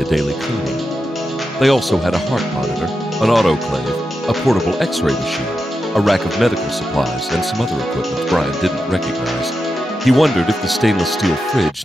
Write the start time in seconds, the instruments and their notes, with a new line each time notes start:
Already playing: analog synth pad C#3 E3 G#3 B3 E4, analog synth lead B4, synth texture D#6
0.06 synth arpeggio sound C#4, closed hi-hat, tambourine
0.17 synth arpeggio sound C#4, open hi-hat
0.30 supersaw synth B3 E4 G#4 C#5, synth arpeggio sound B4, closed hi-hat, tambourine
0.42 synth arpeggio sound C#4, analog synth lead D#5, clap, closed hi-hat, tambourine
0.55 synth arpeggio sound C#4, closed hi-hat, tambourine
0.66 supersaw synth B3 E4 G#4 C#5, synth arpeggio sound C#5, open hi-hat
0.79 synth arpeggio sound C#4, closed hi-hat, tambourine
0.91 synth arpeggio sound C#4, analog synth lead E5, closed hi-hat, tambourine
1.04 synth arpeggio sound C#4, closed hi-hat, tambourine
1.16 supersaw synth B3 E4 G#4 C#5, synth arpeggio sound D#5, open hi-hat
1.28 closed hi-hat, tambourine
1.40 clap, closed hi-hat, tambourine
1.53 supersaw synth B3 E4 G#4 C#5, closed hi-hat, tambourine
1.65 open hi-hat
1.77 closed hi-hat, tambourine
1.89 analog synth pad D#3 F#3 F#4, supersaw synth B3 F#4 G#4 D#5, synth arpeggio sound F#4, analog synth lead D#5, closed hi-hat, tambourine
2.02 synth arpeggio sound G#3, closed hi-hat, tambourine
2.14 synth arpeggio sound G#3, clap, open hi-hat
2.26 supersaw synth B3 F#4 G#4 D#5, synth arpeggio sound F#4, closed hi-hat, tambourine
2.39 synth arpeggio sound G#3, analog synth lead F#5, clap, closed hi-hat, tambourine
2.51 synth arpeggio sound G#3, closed hi-hat, tambourine
2.63 supersaw synth B3 F#4 G#4 D#5, synth arpeggio sound G#4, open hi-hat
2.76 synth arpeggio sound G#3, closed hi-hat, tambourine
2.88 synth arpeggio sound G#3, analog synth lead G#5, closed hi-hat, tambourine
3.00 synth arpeggio sound G#3, closed hi-hat, tambourine
3.12 supersaw synth B3 F#4 G#4 D#5, synth arpeggio sound G#4, open hi-hat
3.25 closed hi-hat, tambourine
3.37 clap, closed hi-hat, tambourine
3.50 supersaw synth B3 F#4 G#4 D#5, closed hi-hat, tambourine
3.61 open hi-hat
3.74 closed hi-hat, tambourine
3.86 analog synth pad E3 C#4 G#4, supersaw synth B3 E4 G#4 C#5, synth arpeggio sound G#4, analog synth lead B4, closed hi-hat, tambourine
3.99 synth arpeggio sound B3, closed hi-hat, tambourine
4.11 synth arpeggio sound B3, open hi-hat
4.23 supersaw synth B3 E4 G#4 C#5, synth arpeggio sound G#4, closed hi-hat, tambourine
4.35 synth arpeggio sound B3, analog synth lead D#5, clap, closed hi-hat, tambourine
4.48 synth arpeggio sound B3, closed hi-hat, tambourine
4.60 supersaw synth B3 E4 G#4 C#5, synth arpeggio sound G#4, open hi-hat
4.72 synth arpeggio sound B3, closed hi-hat, tambourine
4.84 synth arpeggio sound B3, analog synth lead E5, closed hi-hat, tambourine
4.97 synth arpeggio sound B3, closed hi-hat, tambourine
5.09 supersaw synth B3 E4 G#4 C#5, synth arpeggio sound B4, open hi-hat
5.21 closed hi-hat, tambourine
5.34 clap, closed hi-hat, tambourine
5.46 supersaw synth B3 E4 G#4 C#5, closed hi-hat, tambourine
5.58 open hi-hat
5.71 closed hi-hat, tambourine
5.83 analog synth pad A3 C#4 F#4 A4, supersaw synth A3 E4 F#4 C#5, synth arpeggio sound A4, analog synth lead C#5, closed hi-hat, tambourine
5.96 synth arpeggio sound C#4, closed hi-hat, tambourine
6.07 synth arpeggio sound C#4, clap, open hi-hat
6.20 supersaw synth A3 E4 F#4 C#5, synth arpeggio sound G#4, closed hi-hat, tambourine
6.32 synth arpeggio sound C#4, analog synth lead E5, clap, closed hi-hat, tambourine
6.45 synth arpeggio sound C#4, closed hi-hat, tambourine
6.57 supersaw synth A3 E4 F#4 C#5, synth arpeggio sound F#4, open hi-hat
6.69 synth arpeggio sound C#4, closed hi-hat, tambourine
6.81 synth arpeggio sound C#4, analog synth lead F#5, closed hi-hat, tambourine
6.94 synth arpeggio sound C#4, closed hi-hat, tambourine
7.06 synth arpeggio sound D#4, open hi-hat
7.18 closed hi-hat, tambourine
7.30 supersaw synth A3 E4 F#4 C#5, clap, closed hi-hat, tambourine
7.43 closed hi-hat, tambourine
7.55 open hi-hat
7.68 closed hi-hat, tambourine
7.79 analog synth pad E3 B3 G#4 B4, supersaw synth B3 E4 G#4 C#5, synth arpeggio sound B4, analog synth lead B4, closed hi-hat, tambourine, riser
7.92 synth arpeggio sound C#4, closed hi-hat, tambourine
8.04 synth arpeggio sound C#4, open hi-hat
8.17 supersaw synth B3 E4 G#4 C#5, synth arpeggio sound B4, closed hi-hat, tambourine
8.29 synth arpeggio sound C#4, analog synth lead D#5, clap, closed hi-hat, tambourine
8.41 synth arpeggio sound C#4, closed hi-hat, tambourine
8.53 supersaw synth B3 E4 G#4 C#5, synth arpeggio sound C#5, open hi-hat
8.66 synth arpeggio sound C#4, closed hi-hat, tambourine
8.77 synth arpeggio sound C#4, analog synth lead E5, closed hi-hat, tambourine
8.91 synth arpeggio sound C#4, closed hi-hat, tambourine
9.02 supersaw synth B3 E4 G#4 C#5, synth arpeggio sound D#5, open hi-hat
9.15 closed hi-hat, tambourine
9.27 clap, closed hi-hat, tambourine
9.40 supersaw synth B3 E4 G#4 C#5, closed hi-hat, tambourine
9.52 open hi-hat
9.64 closed hi-hat, tambourine
9.76 analog synth pad F#3 D#4 G#4, supersaw synth B3 F#4 G#4 D#5, synth arpeggio sound F#4, analog synth lead D#5, closed hi-hat, tambourine
9.89 synth arpeggio sound G#3, closed hi-hat, tambourine
10.01 synth arpeggio sound G#3, clap, open hi-hat
10.13 supersaw synth B3 F#4 G#4 D#5, synth arpeggio sound F#4, closed hi-hat, tambourine
10.25 synth arpeggio sound G#3, analog synth lead F#5, clap, closed hi-hat, tambourine
10.38 synth arpeggio sound G#3, closed hi-hat, tambourine
10.50 supersaw synth B3 F#4 G#4 D#5, synth arpeggio sound G#4, open hi-hat
10.63 synth arpeggio sound G#3, closed hi-hat, tambourine
10.74 synth arpeggio sound G#3, analog synth lead G#5, closed hi-hat, tambourine
10.87 synth arpeggio sound G#3, closed hi-hat, tambourine
10.99 supersaw synth B3 F#4 G#4 D#5, synth arpeggio sound G#4, open hi-hat
11.12 closed hi-hat, tambourine
11.24 clap, closed hi-hat, tambourine
11.37 supersaw synth B3 F#4 G#4 D#5, closed hi-hat, tambourine
11.49 open hi-hat
11.61 closed hi-hat, tambourine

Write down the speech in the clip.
a daily cleaning. They also had a heart monitor, an autoclave, a portable x ray machine, a rack of medical supplies, and some other equipment Bryan didn't recognize. He wondered if the stainless steel fridge